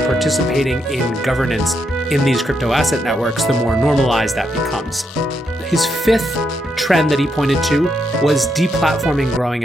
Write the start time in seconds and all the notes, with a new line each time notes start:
Already playing: B3 D#4 B4
0.10 F#2, long guiro
0.39 B1 B3 D#4 F#4, high conga, low conga, short guiro
0.54 short guiro
0.70 E2 B4, long guiro
0.85 C#5, high conga
0.99 B3 E4 G#4 B4, high conga, short guiro
1.14 B4, short guiro
1.29 B1, high conga, long guiro
1.44 B4, high conga
1.56 E2 B3 E4 G#4 B4, high conga, short guiro
1.74 G#4, short guiro
1.88 E2 B4, long guiro
2.04 B4, high conga
2.18 B3 E4 G#4 B4, high conga, short guiro
2.33 G#4, short guiro
2.48 B1 G#4, high conga, long guiro
2.77 E2 B3 E4 G#4 B4, high conga, short guiro
2.92 B4, short guiro
3.08 A1 C#5, long guiro
3.23 C#5, high conga
3.37 C#4 E4 A4 E5, high conga, short guiro
3.52 short guiro
3.67 E2 E5, high conga, long guiro
3.96 A1 C#4 E4 A4 C#5, high conga, short guiro
4.11 B4, short guiro
4.26 B1, long guiro
4.42 A4, high conga
4.56 D#4 F#4 B4, high conga, short guiro
4.71 short guiro
4.86 F#2, high conga, long guiro
5.15 B1 D#4 F#4 B4, high conga, short guiro
5.30 short guiro
5.45 E2 B4, long guiro
5.61 C#5, high conga
5.74 E4 G#4 B4, high conga, short guiro
5.90 B4, short guiro
6.04 B1, high conga, long guiro
6.20 B4, high conga
6.34 E2 E4 G#4 B4, high conga, short guiro
6.49 G#4, short guiro
6.64 E2 B4, long guiro
6.80 B4, high conga
6.94 E4 G#4 B4, high conga, short guiro
7.09 G#4, short guiro
7.23 B1 G#4, high conga, long guiro
7.53 E2 E4 G#4 B4, high conga, short guiro
7.69 B4, high conga, short guiro
7.84 A1 C#5, long guiro
7.99 high conga
8.13 E4 A4 C#5 E5, high conga, short guiro
8.28 C#5, short guiro
8.43 E2, high conga, long guiro
8.73 A1 E4 A4 C#5, high conga, short guiro
8.87 high conga, short guiro
9.02 B1 B4, long guiro
9.18 A4, high conga
9.31 D#4 F#4 B4, high conga, short guiro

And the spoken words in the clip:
participating in governance in these crypto asset networks, the more normalized that becomes. His fifth trend that he pointed to was deplatforming growing